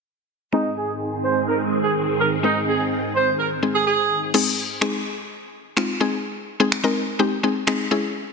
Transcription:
0.53 G#2 D#3 G#3 C4 D#4 G#4
0.77 G#4
1.24 C5
1.48 A#4
1.84 G#4
2.20 A#4
2.43 G#3 C4 D#4 A#4
2.67 G#4
3.15 C5
3.39 A#4
3.63 G#3 C4 D#4 G#4
3.75 G#4
3.87 G#4
4.34 G#3 C4 D#4 G#4, crash
4.81 G#3 C4 D#4 G#4, finger snap
5.77 G#3 C4 D#4 F4, finger snap
6.00 G#3 C4 D#4 G#4
6.60 G#3 C4 D#4 G#4
6.72 finger snap
6.84 G#3 C4 D#4 A#4
7.19 G#3 C4 D#4 G4
7.43 G#3 C4 D#4 G#4
7.67 G#3 C4 D#4 G#4, finger snap
7.91 G#3 C#4 E4 G#4

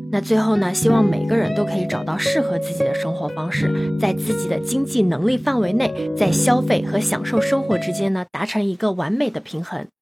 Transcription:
Already playing: D#3 G#3 B3 C#4 F#4 B4
0.55 F#4
0.82 D#3 G#3
0.89 C#4 F#4 G#4
0.95 B4
1.45 E5
1.92 D#5
2.26 C#5
2.80 C#5
3.29 B4
3.54 D3 G#3
3.61 D#3 C#4 F#4 A#4
3.67 A#4
4.25 A4
4.29 A#4
5.64 F#4 D#5
5.85 C#5
5.98 D#4 B4
6.20 C#4 A#4
6.26 D#3 G#3
6.33 C#4 F#4
6.39 B4
7.37 C#5
7.71 E5

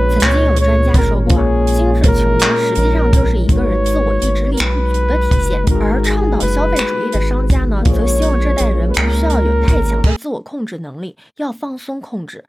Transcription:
Already playing: A#1 A#2 G#3 C#4 F4 G#4 B4 C#5
0.20 C#2, clap, closed hi-hat
0.25 C#5
0.56 closed hi-hat
0.61 C#5
0.94 G#1 A#4, kick, closed hi-hat
1.26 A#3, closed hi-hat
1.30 A#1 F4 G#4, kick
1.35 G#4 C#5
1.67 closed hi-hat
2.04 G#1 A#4, kick, closed hi-hat
2.40 A#1, clap, closed hi-hat
2.75 A#1, closed hi-hat
3.13 kick, closed hi-hat
3.45 G#3
3.49 G#1 D#4 F#4 C#5, kick, closed hi-hat
3.57 B4
3.86 closed hi-hat
4.22 G#1, closed hi-hat
4.53 A#4
4.57 B1 B4, finger snap, closed hi-hat
4.94 closed hi-hat
5.31 F#1, kick, closed hi-hat
5.64 G#3 D#4, kick, closed hi-hat
5.68 G#1 F#4 A#4
5.75 G#4
6.04 G#4, closed hi-hat
6.40 F#1 B4, closed hi-hat
6.76 G#1, finger snap, closed hi-hat
7.12 G#1, closed hi-hat
7.50 kick, closed hi-hat
7.81 G#3 A#3 C#4 F4
7.85 A#1 G#4 C#5, kick, closed hi-hat
7.93 C5
7.99 C#5
8.22 closed hi-hat
8.58 A#1, closed hi-hat
8.90 B4
8.94 C#2 A#4, finger snap, closed hi-hat
9.30 closed hi-hat
9.68 G#1, kick, closed hi-hat
10.04 G#4, kick, crash

